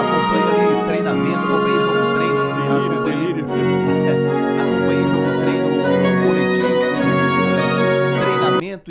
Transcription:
Already playing: double bass section B1, cello section B2, harp B2 D#4 F#4 D#5, bassoon G#3, french horn section G#3 D#4, violin section A#4 A#5, clarinet A#4, cor anglais D#5, flute section D#6
0.10 harp F#3
0.29 viola section G#3 D#4, harp G#4, flute section D#6
0.50 harp F#3, clarinet G#4, violin section G#4 G#5
0.70 viola section G#3 D#4, clarinet F#4, violin section F#4 F#5, harp D#5
0.90 harp F#3, clarinet D#4, violin section D#4 D#5
1.08 double bass section C#2, harp C#3, cello section C#3, bassoon G#3, french horn section G#3, clarinet F4, violin section F4 F5, cor anglais C#5, flute section F6
1.28 harp C#4
1.49 viola section G#3 C#4, french horn section G#3, harp G#4
1.70 harp C#4
1.88 viola section G#3 C#4, french horn section A#3, harp C#5
2.10 harp C#4
2.28 double bass section C#2, cello section C#3, harp C#3, french horn section G#3
2.48 harp G#3
2.68 viola section G#3 C#4, french horn section A#3, harp G#4
2.90 harp C#4
3.09 viola section G#3 C#4, harp C#5
3.29 french horn section B3, harp C#4
3.48 double bass section F#1, harp F#2, cello section F#2, bassoon F#3, french horn section A#3 C#4, violin section F#4 F#5, clarinet F#4, cor anglais A#4, flute section A#5
3.67 harp C#3
3.87 viola section A#3 C#4, harp F#4, violin section A#4 A#5, clarinet A#4, flute section D#5
4.08 harp C#3
4.28 viola section A#3 C#4, clarinet G#4, violin section G#4 G#5, harp C#5
4.47 harp C#3
4.60 violin section B5
4.64 double bass section F#1, cello section F#2, harp F#2, clarinet A#4, violin section A#4 A#5, flute section C#5
4.85 harp A#3
5.03 viola section A#3 C#4, harp F#4, flute section D#5
5.24 harp C#3, clarinet B4, violin section B4 B5
5.45 viola section A#3 C#4, clarinet A#4, violin section A#4 A#5, flute section C#5, harp C#5
5.64 harp C#3
5.83 double bass section F#1, harp F#2, cello section F#2, french horn section F#3 B3, bassoon F#3, clarinet B4, violin section B4 B5, cor anglais B4, flute section D#5
6.02 harp F#3, clarinet C#5, violin section C#5 C#6
6.21 viola section B3 F#4, harp F#4, flute section B4, clarinet D#5, violin section D#5 D#6
6.43 harp F#3
6.62 viola section B3 F#4, clarinet B4, violin section B4 B5, harp B4, flute section D#5
6.81 harp F#3, clarinet D#5, violin section D#5 D#6
6.99 double bass section F#1, cello section F#2, harp F#2, timpani F#2, french horn section A#3, cor anglais A#4, violin section C#5 C#6, clarinet C#5, flute section C#5
7.19 harp C#3
7.39 viola section A#3 F#4, harp F#4, flute section A#4
7.58 harp C#3, clarinet D#5, violin section D#5 D#6
7.77 viola section A#3 F#4, harp A#4, clarinet C#5, violin section C#5 C#6
7.97 harp C#3
8.14 double bass section B1, cello section B2, harp B2, french horn section F#3 D#4, bassoon F#3, clarinet B4, violin section B4 B5, cor anglais D#5
8.34 harp F#3
8.52 viola section B3 D#4, harp F#4, flute section B4

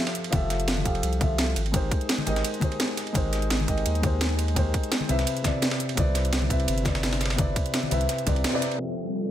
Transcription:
Already playing: grand piano F3 F4 G4 A4 E5 F5
0.07 snare, ride
0.15 closed hi-hat
0.24 ride
0.30 sub bass F1, grand piano F3 F4 G4 A4, kick, closed hi-hat, ride, high conga
0.35 grand piano E5
0.50 snare, closed hi-hat, ride
0.60 closed hi-hat
0.68 snare, closed hi-hat, ride
0.77 high conga
0.85 sub bass F1, grand piano F3 F4 G4 A4 F5, kick, closed hi-hat, ride
0.95 ride
1.03 sub bass C2, closed hi-hat, ride
1.13 closed hi-hat
1.20 grand piano F3 F4 G4 A4 E5, kick, closed hi-hat, ride, high conga
1.38 snare, closed hi-hat, ride
1.56 sub bass G#1, closed hi-hat, ride
1.66 ride
1.72 grand piano G#3 D#4 G4 A#4, kick, closed hi-hat, ride, high conga
1.76 grand piano C5
1.91 kick, closed hi-hat, ride
2.01 closed hi-hat
2.09 snare, closed hi-hat, ride
2.18 high conga
2.26 sub bass G#1, grand piano G#3 D#4 G4 A#4 D#5, closed hi-hat, ride, muted conga
2.36 snare, closed hi-hat
2.44 closed hi-hat, ride
2.54 closed hi-hat
2.60 grand piano G#3 D#4 G4 A#4, kick, closed hi-hat, ride, high conga
2.64 grand piano C5
2.72 ride
2.80 snare, closed hi-hat, ride
2.97 snare, closed hi-hat, ride
3.07 ride
3.13 sub bass G#1, grand piano G#3 D#4 G4 A#4, kick, closed hi-hat, ride, high conga
3.17 grand piano C5
3.33 snare, closed hi-hat, ride
3.42 closed hi-hat
3.50 snare, closed hi-hat, ride
3.60 high conga
3.67 sub bass G#1, grand piano G#3 D#4 G4 A#4 D#5, kick, closed hi-hat, ride
3.78 ride
3.86 sub bass D#2, closed hi-hat, ride
3.95 closed hi-hat
4.01 grand piano G#3 D#4 G4 A#4, kick, closed hi-hat, ride, high conga
4.06 grand piano C5
4.21 snare, closed hi-hat, ride
4.39 closed hi-hat, ride
4.48 ride
4.54 grand piano G#3 D#4 G4 A#4, kick, closed hi-hat, ride, high conga
4.59 grand piano C5
4.74 kick, closed hi-hat, ride
4.83 closed hi-hat
4.92 snare, closed hi-hat, ride
5.00 high conga
5.08 sub bass C2, grand piano C3 C4 E4 B4 E5, closed hi-hat, ride, muted conga
5.19 snare, closed hi-hat
5.27 closed hi-hat, ride
5.37 closed hi-hat
5.42 grand piano C3 C4 E4 B4, kick, snare, closed hi-hat, ride, high conga
5.47 grand piano D5
5.62 snare, closed hi-hat, ride
5.71 snare, ride
5.80 closed hi-hat
5.89 ride
5.95 sub bass C2, grand piano C3 C4 E4 B4, kick, closed hi-hat, ride, high conga
6.00 grand piano D5
6.15 snare, closed hi-hat, ride
6.25 closed hi-hat
6.33 snare, closed hi-hat, ride
6.42 high conga
6.49 sub bass C2, grand piano C3 C4 E4 B4 E5, kick, closed hi-hat, ride
6.60 ride
6.68 sub bass G1, closed hi-hat, ride
6.78 closed hi-hat
6.83 grand piano C3 C4 E4 B4, kick, snare, closed hi-hat, ride, high conga
6.88 grand piano D5
6.95 snare, ride
7.03 snare, closed hi-hat, ride
7.13 snare, ride
7.21 snare, closed hi-hat, ride
7.26 snare, ride
7.30 snare, ride
7.36 grand piano C3 C4 E4 B4, kick, closed hi-hat, ride, high conga
7.41 grand piano D5
7.56 kick, closed hi-hat, ride
7.66 closed hi-hat
7.74 snare, closed hi-hat, ride
7.83 high conga
7.90 sub bass C2, grand piano C3 C4 E4 B4 E5, closed hi-hat, ride, muted conga
8.01 closed hi-hat
8.09 snare, closed hi-hat, ride
8.18 closed hi-hat
8.26 sub bass C2, grand piano C3 C4 E4 B4 D5, kick, closed hi-hat, ride, muted conga, high conga
8.36 ride
8.44 snare, closed hi-hat, ride
8.53 grand piano C3 C4 E4 B4 D5
8.62 snare, closed hi-hat, ride
8.72 ride
8.78 grand piano F3 C4 G4 A4, analog synth pad G3 F4 A4 G5, downlifter

